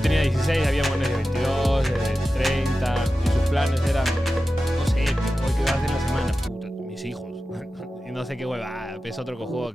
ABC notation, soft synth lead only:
X:1
M:4/4
L:1/16
Q:1/4=149
K:F#m
V:1 name="Soft synth lead"
c2 z e2 z c2 z c2 z B2 z A- | A z c3 z c8- c z | c2 z e2 z d2 z c2 z B3 c- | c z e3 z g8- g z |
z16 | z16 |]